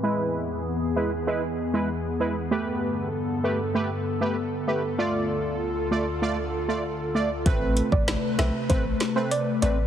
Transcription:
Already playing: E3
0.03 E2 G#3 B3 E4 G#4 B4
0.96 G#3 E4 B4
1.27 G#3 E4 B4
1.74 G#3 E4 B4
2.20 G#3 E4 B4
2.51 G2 D3 A3 G4 A4 B4
3.44 A3 G4 B4
3.75 A3 G4 B4
4.21 A3 G4 B4
4.67 A3 G4 B4
4.98 D2 A3 F4 D5
5.91 A3 F4 D5
6.22 A3 F4 D5
6.68 A3 F4 D5
7.15 A3 F4 D5
7.46 A1 C3 A3 C4 B4, kick, closed hi-hat
7.77 closed hi-hat
7.92 A1 D5, kick
8.08 snare, closed hi-hat
8.38 B1 A3 C4 B4 E5, snare, closed hi-hat
8.69 A1 A3 C4 B4 C5, kick, closed hi-hat
9.00 snare, closed hi-hat
9.16 A3 C4 B4 C5
9.31 D5, closed hi-hat
9.62 A1 A3 C4 B4 D5, closed hi-hat

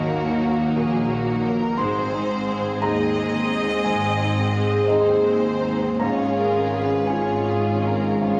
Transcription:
Already playing: D#2 D#3 F#3 A#3 F#4 A#4 D#5
0.08 A#3
0.25 D#4
0.42 A#3 A#4
0.59 D#4
0.76 A#1 A#2 A#3 F#4 G#4 A#4
0.94 D#4
1.11 A#3 F#4 F#5
1.28 D#4
1.45 A#3 A#4
1.62 D#4
1.78 G#1 G#2 G#3 C4 G#4 C5 C6
1.97 C4
2.13 C4 D#4
2.30 C4
2.48 G#3 G#4
2.64 C4
2.81 D#2 C4 D#4 G#4 C5 D#5 A#5
2.98 C4
3.15 G#3 D#5
3.33 C4
3.50 D#4 C5
3.69 C4
3.85 G#1 G#2 G#3 G#5
4.03 C4
4.19 C4 D#4
4.38 C4
4.53 G#3 G#4
4.72 C4
4.88 D#2 C4 D#4 G#4 C5 D#5
5.07 C4
5.24 G#3 D#5
5.44 C4
5.62 D#4 C5
5.82 C4
5.99 G#1 G#2 G#3 C#4 F4 G#4 C#5 A#5
6.37 C#4 A#4
6.72 G#4 B4
7.07 G#3 C#4 F4 G#4 C#5 G#5
7.45 G#4 F5
7.83 A#4 C#5
8.21 G#2 G#3 C#4 F4 G#4 C#5 F5

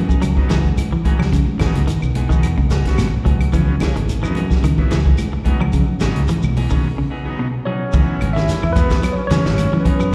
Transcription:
Already playing: F#2
0.09 B3 D#4 G#4, kick, low conga, shekere
0.22 C#2 F#3, closed hi-hat, claves, shekere
0.37 C#3 F#3 B3 D#4, kick
0.49 C#2 E3 B3 D#4 G#4, snare, closed hi-hat, high conga, shekere
0.65 kick, shekere
0.77 closed hi-hat, high conga, claves, shekere
0.92 E3
1.04 C#3 E3 F#3 B3 D#4 G#4, kick, closed hi-hat, high conga, shekere
1.19 C#2 F#3, snare, low conga, claves
1.32 C#3, kick, closed hi-hat, low conga, shekere
1.47 high conga
1.59 G#1 C#3 E3 F#3 B3 D#4 G#4, kick, snare, closed hi-hat, high conga, claves, shekere
1.75 C#2, closed hi-hat, shekere
1.87 D#3, closed hi-hat, shekere
2.02 B1, claves, shekere
2.15 E3 B3 D#4 G#4, closed hi-hat, high conga, shekere
2.29 C#3 D#3 F#3 B3 D#4 G#4, kick, low conga, shekere
2.43 E2, closed hi-hat, claves, shekere
2.58 C#3, kick, high conga
2.70 C#2 E3 B3 D#4 G#4, snare, closed hi-hat, high conga, shekere
2.85 C#3 F#3 B3 F#4, kick, snare, closed hi-hat, shekere
2.98 G#1 B2, snare, closed hi-hat, high conga, claves, shekere
3.25 C#2 E3 F#3 B3 D#4 G#4, kick, closed hi-hat, high conga, shekere
3.40 closed hi-hat, low conga, claves
3.52 C#2 C#3 E3 F#3 B3 C#4, kick, closed hi-hat, low conga, shekere
3.80 C#3 E3 B3 D#4 G#4, kick, snare, closed hi-hat, high conga, claves, shekere
3.96 G#1 D#3, closed hi-hat, shekere
4.09 closed hi-hat, shekere
4.23 F#2 C#3 E3 F#3 B3 D#4, claves, shekere
4.35 E3 B3 D#4 G#4, closed hi-hat, high conga, shekere
4.50 B3 D#4 G#4, kick, snare, low conga, shekere
4.63 C#2 D#3, closed hi-hat, claves, shekere
4.78 C#3 F#3 B3 E4, kick
4.90 C#2 E3 B3 D#4 G#4, snare, closed hi-hat, high conga, shekere
5.04 B3 D#4 G#4, kick, shekere
5.18 closed hi-hat, high conga, claves, shekere
5.33 muted clean electric guitar stroke
5.44 C#3 E3 F#3 B3 D#4 G#4, kick, closed hi-hat, high conga, shekere
5.60 C#2 F#3, low conga, claves
5.72 C#3, kick, closed hi-hat, low conga, shekere
6.00 G#1 C#3 E3 F#3 B3 D#4 G#4, snare, closed hi-hat, high conga, claves, shekere
6.16 C#2, closed hi-hat, shekere
6.28 E3, closed hi-hat, shekere
6.42 B1, high conga, claves, shekere
6.56 E3 B3 D#4 G#4, open hi-hat, high conga, shekere
6.70 C#3 D#3 F#3 B3 C#4 D#4 G#4, kick, shekere
6.98 C#3
7.10 E3 B3 D#4 G#4
7.25 C#3 F#3 B3 D#4 G#4
7.39 B2
7.65 E3 F#3 B3 C#4 D#4 G#4 C#5
7.93 C#2 C#3 E3 F#3 B3 D#4 E4 G#4, kick, closed hi-hat, shekere
8.20 G#1 E3 B3 D#4 G#4, closed hi-hat, high conga, claves, shekere
8.33 D#3 B3 D#4 E4 G#4 E5, snare, shekere
8.49 snare, closed hi-hat, shekere
8.63 E2, muted clean electric guitar stroke, claves
8.73 C#3 E3 F#3 B3 D#4 E4 G#4 B4, kick, closed hi-hat, high conga, low conga, shekere
8.90 kick, snare, closed hi-hat, shekere
9.03 F#3, closed hi-hat, claves, shekere
9.13 C#5
9.17 C#4
9.27 C#3 E3 B3 C#4 D#4 G#4 C#5, snare, closed hi-hat, shekere
9.31 high conga
9.45 G#1 C#3 F#3 B3 E4, snare, shekere
9.58 closed hi-hat, high conga, claves, shekere
9.73 F#2 E3
9.80 B4
9.84 E3 B3 D#4 G#4, kick, closed hi-hat, low conga, shekere
9.99 F#3 B3 D#4 G#4, claves, shekere

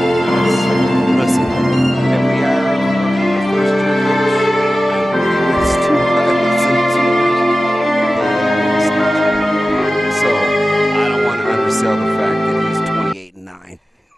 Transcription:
Already playing: F1 F2 F3 C4 F4 A4 F5
0.01 A5
0.06 F2
0.14 F2
0.22 F2 C6
0.27 C2 F2
0.37 F2
0.45 F2 F6
0.55 F2
0.63 F2 C6
0.69 F2 C4 F4
0.80 F2
0.85 F2 A5
0.95 F2
1.04 F2 F5
1.10 F2 C4 F4
1.19 F2
1.25 F2
1.30 A5
1.34 F2
1.42 F2
1.51 F2 C6
1.56 F2 C4 F4
1.67 F2
1.73 F2 F6
1.83 F2
1.94 C2 C3 G3 C4 D4 E4 E5
1.98 D5
2.15 D4 D5 G5
2.24 C4
2.33 D5 E5
2.38 C4
2.51 D5
2.56 D4 D5 G5
2.76 G2 C4 C5 D5 E5
2.96 D4 D5 G5
3.04 D5
3.15 C4 F4 D5 E5
3.31 G4 D5
3.36 D4 G4 G5
3.53 G3 C4 A4 C5 D5 E5
3.72 D5
3.77 D4 G5
3.84 C4
3.93 C4 D5 E5
4.10 D5
4.14 D4 D5 G5
4.31 C4 C5 E5
4.36 D5 E5
4.51 D4 D5 G5
4.61 D5
4.70 C4 E5
4.74 D5
4.87 G4
4.92 D4 D5 G5
5.12 F1 F2 A3 C4 G4 C5
5.16 C6
5.31 C4 A4 A5
5.39 C4
5.53 A3 C5 D5 C6
5.65 C5
5.71 C4 A4
5.75 A5
5.91 C3 A3 F4 A4 C5 C6
6.10 C4 A4
6.14 C5 A5
6.29 A3 C5
6.34 C6
6.43 A4
6.49 C4 A4
6.54 A5
6.67 C3 A3 C5
6.72 C6
6.87 C4 A4 A5
6.92 C4
7.06 A3 C5 C6
7.17 C5
7.25 C4 A4 A5
7.42 A3 A4 C5
7.48 C6
7.63 C4 A4 A5
7.68 C5
7.81 A3 D4 C5
7.86 C6
7.95 A4
8.00 C4 E4 A4
8.04 A5
8.18 G#1 G#2 G#3 D#4 C5
8.23 C6
8.37 D#5
8.42 C4 G#5
8.56 C5
8.60 D#4 C6
8.72 C5
8.78 C4 D#5 G#5
8.98 D#3 D#4 G#4 C5 F5 C6
9.18 C4 D#5 G#5
9.26 C5
9.40 D#4 C5 D#5 C6
9.54 G#4
9.61 C4 D#5 G#5
9.81 D#3 D#4 G#4 C5 C6
10.02 C4 D#5 G#5
10.09 C4
10.20 D#4 C5 D5 C6
10.35 C5
10.41 C4 D#5 G#5
10.61 D#4 G#4 C5 D#5 C6
10.82 C4 D#5 G#5
10.88 C5
11.01 D#4 C5 F5 C6
11.16 G#4
11.23 C4 D#5 G#5
11.42 A1 A2 A3 C4 G4 E5 A5
11.46 A3 C5
11.64 C4 A4 G5
11.72 C4
11.86 A3 C5 A5
12.00 C5
12.06 C4 A4 G5
12.28 E3 A3 E4 A5
12.32 C5
12.49 C4 G5
12.53 A4 C5
12.69 A3 C5 A5
12.84 E4
12.91 C4 A4 G5

